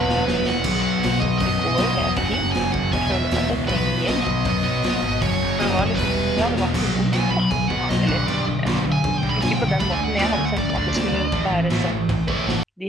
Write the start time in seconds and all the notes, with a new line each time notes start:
Already playing: E1 E2 B2 E3 B4
0.09 snare
0.28 E1, snare
0.47 E1 F#5, snare
0.64 B1 B2 F#3 B3, kick, crash
0.82 F#5
1.03 B1, snare, open hi-hat
1.20 B1 D#5, kick
1.39 F#2 B2 F#3 D#5, kick, open hi-hat
1.43 B3
1.59 B1 B2 F#3 B3
1.77 B1 B2 F#3 B3, snare, open hi-hat
1.97 E1
2.16 F#1 F#2 C#3 F#3 F#5, kick, open hi-hat
2.34 F#1 F#5
2.52 G#5, snare, open hi-hat
2.56 F#1
2.72 F#1 F#5, kick
2.92 E1 E2 G#5, kick, open hi-hat
2.96 B2 E3
3.12 E5
3.31 E1, snare, open hi-hat
3.52 C#2
3.68 B1 B2 F#3 B3 B4, kick, open hi-hat
4.07 B1 D#5, snare, open hi-hat
4.25 B1 D#5, kick
4.45 F#2 B2 F#3 B3, kick, open hi-hat
4.64 B1 F#3 B3 D#5
4.68 B2
4.83 B1 B2 F#3 B3, snare, open hi-hat
5.03 G#1
5.21 F#1 F#2 C#3 F#3 C#5, kick, open hi-hat
5.42 F#1
5.59 F#1 D#5, snare, open hi-hat
5.79 F#1, kick
5.87 C#5
5.95 E1 E2 B4, kick, open hi-hat
5.99 B2 E3
6.37 E1, snare
6.55 E1, snare
6.74 B1 B2 F#3 B3, kick, crash
6.93 B1 B2 F#3
7.12 B1 B2 F#3 B3 G#5, snare, crash
7.31 B1 B2 F#3 B5
7.50 B1 B2 F#3 G#5, kick, crash
7.68 B1 B2 F#3 B3 F#5, kick
7.89 B1 B2 F#3 D#5, snare, crash
8.07 B1 G2 D3 G3 F#5, kick
8.27 B1 G2 D3 G3 D5, crash
8.47 B1 G2 D3
8.66 B1 G2 D3 G3, snare, crash
8.85 B1 G2 D3
8.92 G#5
9.04 B1 G2 D3, kick, crash
9.18 G5
9.22 B1 G2 D3 G3, kick
9.29 B5
9.41 B1 G2 D3 G#5, snare, crash
9.55 G5
9.61 B1 G2 D3
9.68 F#5
9.80 D2 D3 A3 D4 B5, kick, crash
9.91 G#5
9.99 D2 D3 A3
10.04 F#5
10.18 D2 D3 A3 D4 D5, snare, crash
10.33 G#5
10.38 D2 D3 A3
10.45 F#5
10.56 D2 D3 A3 D5, kick, crash
10.70 D5
10.75 D2 D3 A3 D4, kick
10.94 D2 D3 A3, snare, crash
11.13 D2 D3 A3
11.32 A1 A2 E3 A3, kick, crash
11.50 A1 A2 E3
11.70 A1 A2 E3 A3, snare, crash
11.88 A1 A2 E3
12.09 A1 A2 E3, kick, crash
12.28 A1 A2 E3 A3 C#5 E5, kick
12.46 A1 A2 E3 A4 F#5, snare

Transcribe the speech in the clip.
jeg ja, men det går jo helt fint. Jeg Mm. føler jo ikke at jeg trenger hjelp. For det var liksom, ja, det var ikke vondt, da. Nei. Eller ikke på den måten. Jeg hadde sett for meg at det skulle være som de